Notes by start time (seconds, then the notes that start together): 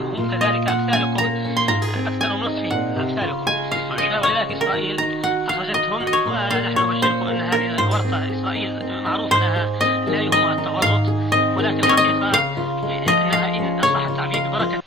Already playing: C3 D#3 D#4 F#4 G#4 A#4 C#5 D#5
0.17 A#2 F4
0.41 A#3 D#5
0.67 F4 F#5
0.93 C#4 G#5
1.18 A#3 A#5
1.45 C#4
1.57 C6
1.67 G#2 F4 A#5
1.82 G#4
1.95 C4
2.20 G#4 G#5
2.45 D#4
2.71 A#2 F#5
2.96 C3
3.21 C#3 F4
3.46 G#3 G#5
3.71 F4 F5
3.98 C#4 D#5
4.23 G#3 C#5
4.49 C#4
4.61 A#4
4.73 D#3 F#4
4.98 D#4 A#5
5.24 F#4 F#5
5.49 F#4 F5
5.74 D#4 D#5
6.00 F#4
6.07 D#5
6.13 C#5
6.25 A#2 F4
6.50 A#3 F5
6.76 F4 C#5
7.02 C#4 C5
7.28 A#3
7.52 C#4 A#4
7.78 G#2 F4 C5
7.91 G#4
8.05 C4
8.29 G#4
8.55 D#4
8.80 C4
9.06 D#4
9.31 G#2 C5
9.56 G#4
9.81 C4 D#5
10.07 D#3 G#4
10.32 C4 D#5
10.58 D#4
10.82 G#2 F5
11.07 G#4
11.32 C4 D#5
11.58 D#3 G#4
11.83 C4 D#5
11.89 C#5
11.97 D#5
12.08 D#4
12.31 C#3 F5
12.57 F4
12.82 G#3
13.06 F3 F4 D#5
13.32 G#3 F5
13.58 C#4
13.83 C#3 C#5
14.08 F4
14.33 G#3 F5
14.58 F3 F4